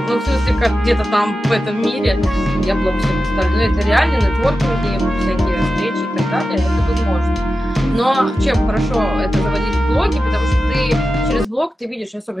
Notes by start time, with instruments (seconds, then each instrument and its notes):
Already playing: tine electric piano G#3 D#4 G4 G5, synth drone A#3, muted trumpet A#4
0.08 closed hi-hat
0.25 sub bass C2, open hi-hat
0.47 kick
0.65 muted trumpet G#4, closed hi-hat
1.04 closed hi-hat
1.44 snare, closed hi-hat
1.83 tine electric piano G#3 D#4 G#4, closed hi-hat
2.05 kick
2.22 sub bass F1, tine electric piano G3 D#4 F4, muted trumpet C#5, kick, closed hi-hat
2.46 snare
2.63 muted trumpet C5, closed hi-hat
3.02 snare, closed hi-hat
3.25 closed hi-hat
3.42 sub bass C#2, closed hi-hat
3.64 kick
3.81 muted trumpet A#4, closed hi-hat
4.21 sub bass C2, kick, closed hi-hat
4.43 sub bass F1, snare
4.60 muted trumpet F4, snare, closed hi-hat
4.83 snare
4.99 tine electric piano G3 D#4 F4, muted trumpet C#5, closed hi-hat
5.21 closed hi-hat
5.37 tine electric piano G3 D#4 F4, muted trumpet C5, kick, closed hi-hat
5.62 snare
5.78 closed hi-hat
6.18 muted trumpet A#4, snare, closed hi-hat
6.40 closed hi-hat
6.57 sub bass C#2, muted trumpet F4, open hi-hat
6.79 kick
6.97 closed hi-hat
7.36 sub bass F1, closed hi-hat
7.75 sub bass F1, snare, closed hi-hat
8.14 tine electric piano G3 D#4 G4, closed hi-hat
8.37 kick
8.52 sub bass F1, tine electric piano G#3 D#4 G5, ambient pad D#4 D#5, kick, closed hi-hat
8.77 snare
8.94 muted trumpet G#4, closed hi-hat
9.33 muted trumpet A#4, snare, closed hi-hat
9.55 closed hi-hat
9.73 sub bass C2, closed hi-hat
9.95 kick
10.12 muted trumpet C5, closed hi-hat
10.52 sub bass C2, kick, closed hi-hat
10.74 sub bass F1, snare
10.91 muted trumpet F5, snare, closed hi-hat
11.14 snare
11.29 tine electric piano G#3 D#4 G4, muted trumpet C#5, closed hi-hat
11.39 muted trumpet D#5